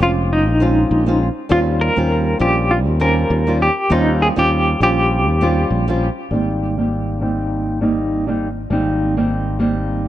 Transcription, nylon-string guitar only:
0.00 0.57 G#3 medium
0.00 0.58 C4 medium
0.00 0.58 C#4 medium
0.00 0.58 F4 medium
0.60 1.03 G#3 medium
0.60 1.03 C4 medium
0.60 1.04 C#4 medium
0.60 1.04 F4 medium
1.06 1.26 G#3 medium
1.06 1.27 C4 medium
1.06 1.27 C#4 medium
1.06 1.27 F4 medium
1.49 1.93 G3 medium
1.49 1.93 C4 medium
1.49 1.93 C#4 medium
1.49 1.94 F4 loud
1.96 2.37 G3 medium
1.96 2.37 C4 medium
1.96 2.38 C#4 medium
1.96 2.38 F4 medium
2.39 2.97 G3 medium
2.39 2.97 C4 medium
2.39 2.98 C#4 medium
2.39 2.98 F4 medium
3.00 3.43 G3 medium
3.00 3.43 C4 medium
3.00 3.43 C#4 medium
3.00 3.44 F4 medium
3.47 3.67 G3 medium
3.47 3.67 C4 medium
3.47 3.67 C#4 medium
3.47 3.67 F4 medium
3.90 4.33 G3 loud
3.90 4.33 C4 medium
3.90 4.33 C#4 medium
3.90 4.34 F4 loud
4.36 4.77 G3 medium
4.36 4.77 C4 medium
4.36 4.77 C#4 medium
4.36 4.78 F4 medium
4.81 5.38 G3 medium
4.81 5.38 C4 medium
4.81 5.38 C#4 medium
4.81 5.39 F4 medium
5.41 5.83 G3 medium
5.41 5.84 C4 medium
5.41 5.84 C#4 medium
5.41 5.84 F4 loud
5.88 6.07 G3 medium
5.88 6.07 C4 medium
5.88 6.08 C#4 medium
5.88 6.08 F4 medium
6.31 6.73 G3 medium
6.31 6.74 A#3 medium
6.31 6.74 C4 medium
6.31 6.74 D#4 medium
6.77 7.18 G3 medium
6.77 7.18 A#3 medium
6.77 7.18 C4 medium
6.77 7.19 D#4 medium
7.20 7.77 G3 medium
7.20 7.78 A#3 medium
7.20 7.78 C4 medium
7.20 7.78 D#4 medium
7.81 8.23 G3 medium
7.81 8.24 A#3 medium
7.81 8.24 C4 medium
7.81 8.24 D#4 medium
8.27 8.47 G3 medium
8.27 8.47 A#3 medium
8.27 8.47 C4 medium
8.27 8.47 D#4 medium
8.70 9.13 G3 medium
8.70 9.13 A#3 medium
8.70 9.14 C4 medium
8.70 9.14 D#4 medium
9.17 9.57 G3 medium
9.17 9.58 A#3 medium
9.17 9.58 C4 medium
9.17 9.58 D#4 medium
9.59 10.08 G3 medium
9.59 10.08 A#3 medium
9.59 10.08 C4 medium
9.59 10.08 D#4 medium

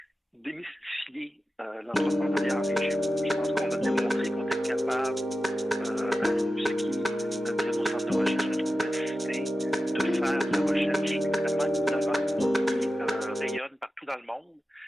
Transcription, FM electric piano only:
1.94 3.79 G3 medium
1.94 3.80 D4 medium
1.94 3.80 D#4 medium
1.99 3.81 A#4 medium
3.81 5.93 G#3 medium
3.81 5.94 C4 medium
3.81 5.94 G4 medium
3.86 5.95 A#4 medium
6.22 8.07 G#3 medium
6.22 8.08 D#4 medium
6.22 8.09 F4 medium
6.27 8.10 A#4 medium
8.10 9.95 G3 medium
8.10 9.96 C4 medium
8.10 9.97 D#4 medium
8.15 9.97 A#4 medium
9.99 10.50 G3 medium
9.99 10.53 C4 soft
9.99 10.53 D#4 soft
9.99 10.07 E4 soft
10.08 10.57 F4 medium
10.51 12.36 G3 medium
10.51 12.37 D4 medium
10.51 12.38 D#4 medium
10.56 12.38 A#4 medium
12.38 13.58 G#3 medium
12.38 13.58 C4 medium
12.38 13.58 G4 medium
12.43 13.58 A#4 medium

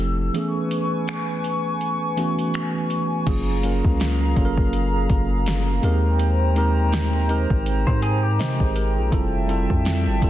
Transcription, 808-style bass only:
0.00 0.30 F1 loud
3.27 3.82 F#1 loud
3.85 4.35 C#2 loud
4.37 4.57 F#1 loud
4.58 5.08 F#1 loud
5.10 5.80 F#1 loud
5.83 7.47 D#2 loud
7.51 7.86 G#1 loud
7.87 8.41 G#2 loud
8.39 8.59 C3 medium
8.61 8.99 G#1 loud
8.97 9.12 A#1 medium
9.12 9.68 F1 loud
9.70 10.09 F2 loud
10.07 10.21 G1 loud
10.22 10.29 F1 loud

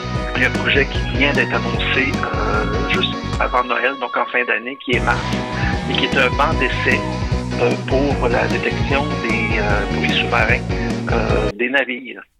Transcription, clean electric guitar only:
0.00 0.14 F#3 medium
0.00 0.14 B3 medium
0.16 0.35 F#3 medium
0.16 0.35 B3 medium
0.16 0.35 D#4 medium
0.37 0.54 F#3 medium
0.37 0.54 B3 medium
0.55 0.74 F#3 medium
0.55 0.74 B3 medium
0.55 0.75 D#4 medium
0.76 0.94 F#3 medium
0.76 0.94 B3 medium
0.95 1.13 F#3 medium
0.95 1.13 B3 medium
1.14 1.33 F#3 medium
1.14 1.34 B3 medium
1.14 1.34 D#4 medium
1.35 1.53 F#3 medium
1.35 1.53 B3 medium
1.55 1.73 F#3 medium
1.55 1.73 B3 medium
1.74 1.93 A#3 medium
1.74 1.94 C#4 medium
1.74 1.94 F#4 medium
1.94 2.13 A#3 medium
1.94 2.13 C#4 medium
2.14 2.32 A#3 medium
2.14 2.33 C#4 medium
2.14 2.34 F#4 medium
2.33 2.52 A#3 medium
2.33 2.52 C#4 medium
2.54 2.72 A#3 medium
2.54 2.72 C#4 medium
2.74 2.92 A#3 medium
2.74 2.93 C#4 medium
2.74 2.94 F#4 medium
2.93 3.12 A#3 medium
2.93 3.12 C#4 medium
3.13 3.32 A#3 medium
3.13 3.32 C#4 medium
4.93 5.12 F#3 medium
4.93 5.12 B3 medium
4.93 5.13 D#4 medium
5.13 5.32 F#3 medium
5.13 5.32 B3 medium
5.33 5.51 F#3 medium
5.33 5.51 B3 medium
5.33 5.52 D#4 medium
5.52 5.71 F#3 medium
5.52 5.71 B3 medium
5.72 5.91 F#3 medium
5.72 5.91 B3 medium
5.93 6.12 F#3 medium
5.93 6.12 B3 medium
5.93 6.13 D#4 medium
6.13 6.31 F#3 medium
6.13 6.31 B3 medium
6.32 6.51 F#3 medium
6.32 6.51 B3 medium
6.52 6.71 F#3 medium
6.52 6.72 B3 medium
6.52 6.72 D#4 loud
6.73 6.91 F#3 medium
6.73 6.91 B3 medium
6.93 7.11 F#3 medium
6.93 7.12 B3 medium
6.93 7.12 D#4 medium
7.12 7.31 F#3 medium
7.12 7.31 B3 medium
7.32 7.51 F#3 medium
7.32 7.51 B3 medium
7.52 7.71 F#3 medium
7.52 7.71 B3 loud
7.52 7.72 D#4 medium
7.72 7.90 F#3 medium
7.72 7.91 B3 medium
7.91 8.10 F#3 medium
7.91 8.10 B3 medium
8.11 8.30 F#3 medium
8.11 8.31 A#3 loud
8.11 8.31 C#4 medium
8.31 8.50 F#3 medium
8.31 8.50 A#3 medium
8.51 8.69 F#3 medium
8.51 8.69 A#3 medium
8.51 8.71 C#4 medium
8.70 8.89 F#3 medium
8.70 8.89 A#3 medium
8.90 9.09 F#3 medium
8.90 9.09 A#3 medium
9.10 9.30 F#3 medium
9.10 9.30 A#3 loud
9.10 9.30 C#4 loud
9.31 9.49 F#3 medium
9.31 9.49 A#3 medium
9.51 9.69 F#3 medium
9.51 9.69 A#3 medium
9.71 9.89 F#3 medium
9.71 9.90 A#3 medium
9.71 9.90 C#4 loud
9.90 10.09 F#3 medium
9.90 10.09 A#3 medium
10.10 10.29 F#3 medium
10.10 10.30 A#3 medium
10.10 10.30 C#4 loud
10.31 10.49 F#3 medium
10.31 10.49 A#3 medium
10.51 10.69 F#3 medium
10.51 10.69 A#3 medium
10.70 10.89 F#3 medium
10.70 10.89 A#3 medium
10.70 10.89 C#4 loud
10.91 11.09 F#3 medium
10.91 11.09 A#3 medium
11.11 11.28 F#3 medium
11.11 11.29 A#3 medium
11.30 11.49 F#3 medium
11.30 11.49 B3 medium
11.30 11.49 D#4 loud

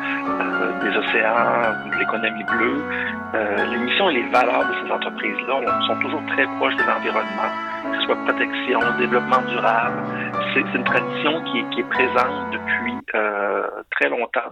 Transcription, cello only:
0.00 1.96 C#4 medium
2.52 3.08 B3 medium
3.06 3.62 A3 soft
3.61 4.13 B3 medium
4.11 4.67 C#4 medium
4.65 5.19 A3 medium
5.17 5.70 B3 medium
5.71 6.82 C#4 medium
6.80 7.86 E4 medium
7.84 8.85 C#4 medium
8.84 9.34 D4 medium
9.33 9.83 B3 medium
9.82 10.34 A3 medium
10.34 10.88 G3 medium
10.86 11.42 B3 medium
11.40 11.95 C#4 medium
11.95 13.00 A3 medium

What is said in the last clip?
des océans ou de l'économie bleue, l'émission et les valeurs de ces entreprises-là sont toujours très proches de l'environnement, que ce soit protection, développement durable. C'est une tradition qui est, qui est présente depuis euh, très longtemps.